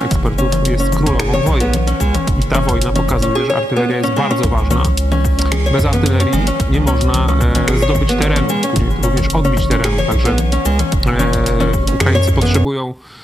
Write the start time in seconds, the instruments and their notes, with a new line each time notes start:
0.00 nylon-string guitar C#4
0.11 analog synth bass F#1, kick, closed hi-hat, low conga, cabasa
0.26 cabasa
0.38 nylon-string guitar C#4, cabasa
0.52 closed hi-hat, low conga, cabasa
0.65 closed hi-hat, cabasa
0.80 nylon-string guitar C#4, cabasa
0.92 low conga, cabasa
1.06 nylon-string guitar C#4, kick, closed hi-hat, cabasa
1.19 nylon-string guitar G#4, finger snap, closed hi-hat, cabasa
1.34 nylon-string guitar C#5, low conga, cabasa
1.46 analog synth bass B1, kick, cabasa
1.60 nylon-string guitar B3, closed hi-hat, cabasa
1.73 closed hi-hat, low conga, cabasa
1.87 nylon-string guitar C#4, closed hi-hat, cabasa
2.00 analog synth bass C#2, nylon-string guitar G#3, kick, cabasa
2.14 nylon-string guitar C#4, closed hi-hat, low conga, cabasa
2.27 analog synth bass F#1, kick, closed hi-hat, cabasa
2.42 closed hi-hat, cabasa
2.54 nylon-string guitar C#4, low conga, cabasa
2.68 kick, closed hi-hat, cabasa
2.81 closed hi-hat, cabasa
2.96 nylon-string guitar C#4, closed hi-hat, low conga, cabasa
3.08 kick, cabasa
3.22 nylon-string guitar C#4, closed hi-hat, cabasa
3.35 nylon-string guitar G#4
3.50 nylon-string guitar C#5
3.77 nylon-string guitar B3
4.03 nylon-string guitar C#4
4.16 nylon-string guitar G#3
4.31 nylon-string guitar C#4
4.43 analog synth bass C#2, kick, closed hi-hat, cabasa
4.58 cabasa
4.70 nylon-string guitar C#4, low conga, cabasa
4.84 kick, closed hi-hat, cabasa
4.97 closed hi-hat, cabasa
5.12 nylon-string guitar C#4, low conga, cabasa
5.24 kick, cabasa
5.39 nylon-string guitar C#4, closed hi-hat, cabasa
5.52 nylon-string guitar G#4, finger snap, closed hi-hat, low conga, cabasa
5.66 nylon-string guitar C#5, cabasa
5.79 analog synth bass F#2, kick, cabasa
5.93 nylon-string guitar B3, closed hi-hat, low conga, cabasa
6.06 closed hi-hat, cabasa
6.20 nylon-string guitar C#4, closed hi-hat, cabasa
6.33 analog synth bass G#1, nylon-string guitar G#3, low conga, cabasa
6.47 nylon-string guitar C#4, closed hi-hat, cabasa
6.60 analog synth bass C#2, kick, closed hi-hat, cabasa
6.74 low conga, cabasa
6.87 nylon-string guitar C#4, cabasa
7.01 kick, closed hi-hat, cabasa
7.14 closed hi-hat, low conga, cabasa
7.28 nylon-string guitar C#4, cabasa
7.41 kick, cabasa
7.55 nylon-string guitar C#4, closed hi-hat, low conga, cabasa
7.68 analog synth bass G#1, nylon-string guitar G#4, finger snap, closed hi-hat, cabasa
7.82 nylon-string guitar C#5, cabasa
7.95 kick, low conga, cabasa
8.09 nylon-string guitar B3, closed hi-hat, cabasa
8.22 closed hi-hat, cabasa
8.36 nylon-string guitar C#4, closed hi-hat, low conga, cabasa
8.49 nylon-string guitar G#3, cabasa
8.63 nylon-string guitar C#4, closed hi-hat, cabasa
8.76 analog synth bass F#1, kick, closed hi-hat, low conga, cabasa
8.90 cabasa
9.03 nylon-string guitar C#4, cabasa
9.17 kick, closed hi-hat, low conga, cabasa
9.30 closed hi-hat, cabasa
9.45 nylon-string guitar C#4, cabasa
9.57 kick, low conga, cabasa
9.71 nylon-string guitar C#4, closed hi-hat, cabasa
9.84 nylon-string guitar G#4, finger snap, closed hi-hat, cabasa
9.98 nylon-string guitar C#5, low conga, cabasa
10.11 analog synth bass B1, kick, cabasa
10.25 nylon-string guitar B3, closed hi-hat, cabasa
10.38 closed hi-hat, low conga, cabasa
10.52 nylon-string guitar C#4, closed hi-hat, cabasa
10.65 analog synth bass C#2, nylon-string guitar G#3, cabasa
10.79 nylon-string guitar C#4, closed hi-hat, low conga, cabasa
10.92 analog synth bass F#1, kick, closed hi-hat, cabasa
11.07 cabasa
11.19 nylon-string guitar C#4, low conga, cabasa
11.33 kick, closed hi-hat, cabasa
11.46 closed hi-hat, cabasa
11.60 nylon-string guitar C#4, low conga, cabasa
11.73 kick, cabasa
11.87 nylon-string guitar C#4, closed hi-hat, cabasa
12.00 analog synth bass F#2, nylon-string guitar G#4, finger snap, closed hi-hat, low conga, cabasa
12.15 nylon-string guitar C#5, cabasa
12.27 kick, cabasa
12.41 nylon-string guitar B3, closed hi-hat, low conga, cabasa
12.54 closed hi-hat, cabasa